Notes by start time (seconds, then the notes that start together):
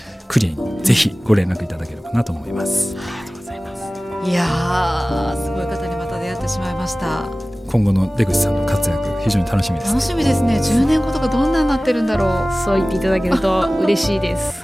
0.57 C2 G2 A#3 D#4 F4 D5
1.55 D#5
2.04 F5
2.46 G2 G3
2.51 B3 F4
2.58 D5
3.47 G3 F5
3.81 G5
4.11 B5
4.45 C2 A#3
5.09 D#3 G3 A#3 D4
6.07 A#1
6.39 G1 C4
7.02 A#3 C4 G4
8.02 D4
8.30 G1 F3 A#3 D4 A4
9.28 A#3
9.58 A#1
9.92 G1
10.17 E3 A#3
10.22 F#1 C#3 A#3 C4
10.86 C4
11.81 D#4, muted upright bass stroke
12.14 F1 F4
12.71 G3 A3
12.78 C4 E4
13.12 E4
13.69 F3 C4 D4, muted upright bass stroke
14.03 A1 D4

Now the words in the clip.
クリアにぜひご連絡いただければなと思います。ありがとうございます。いやすごい方にまた出会ってしまいました。今後の出口さんの活躍非常に楽しみです、楽しみですね。10年後とかどんなになってるんだろう。そう言っていただけると嬉しいです。